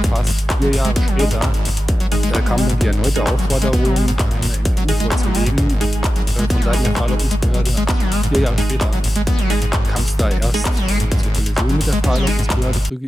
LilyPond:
<<
  \new Staff \with { instrumentName = "Synth stab" } { \time 4/4 \key gis \minor \tempo 4 = 130 r2 r8 <gis dis' gis'>16 r4 r16 | r8 <gis dis' gis'>8 r4. r16 <gis dis' gis'>8 r8. | r2 r8 <gis dis' gis'>16 r4 r16 | r8 <gis dis' gis'>8 r4. <gis dis' gis'>16 <gis dis' gis'>16 r16 <gis dis' gis'>16 r8 |
r2 r8 <gis dis' gis'>16 r4 r16 | r8 <gis dis' gis'>8 r4. r16 <gis dis' gis'>8 r8. | r2 r8 <gis dis' gis'>16 r4 r16 | }
  \new Staff \with { instrumentName = "Acid bass" } { \clef bass \time 4/4 \key gis \minor gis,16 gis,,16 b,16 r8 fis16 gis,,16 gis16 b16 fis16 gis16 gis,16 gis,16 gis,,16 b,16 r16 | r16 fis16 gis,,16 gis16 b16 fis16 gis16 gis,16 gis,16 gis,,16 b,16 r8 fis16 gis,,16 gis16 | b16 fis16 gis16 gis,16 gis,16 gis,,16 b,16 r8 fis16 gis,,16 gis16 b16 fis16 gis16 gis,16 | gis,16 gis,,16 b,16 r8 fis16 gis,,16 gis16 b16 fis16 dis16 gis,16 gis,16 gis16 r16 gis16 |
r16 fis16 gis,,16 gis16 b16 fis16 gis16 gis,16 gis,16 gis,,16 b,16 r8 fis16 gis,,16 gis16 | b16 fis16 gis16 gis,16 gis,16 gis,,16 b,16 r8 fis16 gis,,16 gis16 b16 fis16 gis16 gis,16 | gis,16 gis,,16 b,16 r8 fis16 gis,,16 gis16 b16 fis16 gis16 gis,16 gis,16 gis,,16 b,16 r16 | }
  \new Staff \with { instrumentName = "Sub bass" } { \clef bass \time 4/4 \key gis \minor r16 gis,,16 gis,,16 gis,,16 r16 gis,,16 gis,,16 gis,,16 r16 gis,,16 gis,,16 gis,,16 r16 gis,,16 gis,,16 gis,,16 | r16 gis,,16 gis,,16 gis,,16 r16 gis,,16 gis,,16 gis,,16 r16 gis,,16 gis,,16 gis,,16 r16 gis,,16 gis,,16 gis,,16 | r16 gis,,16 gis,,16 gis,,16 r16 gis,,16 gis,,16 gis,,16 r16 gis,,16 gis,,16 gis,,16 r16 gis,,16 gis,,16 gis,,16 | r16 gis,,16 gis,,16 gis,,16 r16 gis,,16 gis,,16 gis,,16 r16 gis,,16 gis,,16 gis,,16 r16 gis,,16 gis,,16 gis,,16 |
r16 gis,,16 gis,,16 gis,,16 r16 gis,,16 gis,,16 gis,,16 r16 gis,,16 gis,,16 gis,,16 r16 gis,,16 gis,,16 gis,,16 | r16 gis,,16 gis,,16 gis,,16 r16 gis,,16 gis,,16 gis,,16 r16 gis,,16 gis,,16 gis,,16 r16 gis,,16 gis,,16 gis,,16 | r16 gis,,16 gis,,16 gis,,16 r16 gis,,16 gis,,16 gis,,16 r16 gis,,16 gis,,16 gis,,16 r16 gis,,16 gis,,16 gis,,16 | }
  \new DrumStaff \with { instrumentName = "Drums" } \drummode { \time 4/4 <hh bd>16 hh16 hho16 hh16 <hc hh bd>16 hh16 hho16 hh16 <hh bd>16 hh16 hho16 hh16 <hc hh bd>16 hh16 hho16 hh16 | <hh bd>16 hh16 hho16 hh16 <hc hh bd>16 hh16 hho16 hh16 <hh bd>16 hh16 hho16 hh16 <hc hh bd>16 hh16 hho16 hh16 | <hh bd>16 hh16 hho16 hh16 <hc hh bd>16 hh16 hho16 hh16 <hh bd>16 hh16 hho16 hh16 <hc hh bd>16 hh16 hho16 hh16 | <hh bd>16 hh16 hho16 hh16 <hc hh bd>16 hh16 hho16 hh16 <hh bd>16 hh16 hho16 hh16 <hc hh bd>16 hh16 hho16 hh16 |
<hh bd>16 hh16 hho16 hh16 <hc hh bd>16 hh16 hho16 hh16 <hh bd>16 hh16 hho16 hh16 <hc hh bd>16 hh16 hho16 hh16 | <hh bd>16 hh16 hho16 hh16 <hc hh bd>16 hh16 hho16 hh16 <hh bd>16 hh16 hho16 hh16 <hc hh bd>16 hh16 hho16 hh16 | <hh bd>16 hh16 hho16 hh16 <hc hh bd>16 hh16 hho16 hh16 <hh bd>16 hh16 hho16 hh16 <hc hh bd>16 hh16 hho16 hh16 | }
>>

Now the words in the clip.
fast vier Jahre später, äh, kam dann die erneute Aufforderung, eine MPU vorzulegen äh, von Seiten der Fahrerlaubnisbehörde. Also vier Jahre später kam es da erst äh, zur Kollision mit der Fahrerlaubnisbehörde, drück,